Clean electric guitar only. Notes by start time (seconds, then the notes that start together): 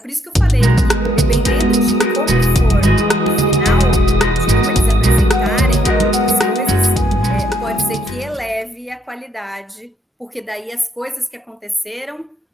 0.60 G#3 B3 D#4 F#4
0.64 A#4
1.45 G#3 B3 D#4 F#4 A#4
2.00 G#3 B3 D#4 F#4 A#4
2.27 G#3 D#4 E4 F#4 B4
2.82 G#3 D#4 E4 F#4 B4
3.65 G#3 D#4 E4 F#4 B4
4.20 G#3 D#4 E4 F#4 B4
4.48 G#3 B3 D#4 F#4 A#4
5.02 G#3 B3 D#4 F#4 A#4
5.84 G#3 B3 D#4 F#4 A#4
6.40 G#3 B3 D#4 F#4 A#4
6.66 G#3 C#4 E4 F#4 B4
7.21 G#3 C#4 E4 F#4 B4
8.06 G#3 C#4 E4 F#4 B4
8.34 G#3 C#4 E4 F#4 B4
8.49 G#3 C#4 E4 F#4 C#5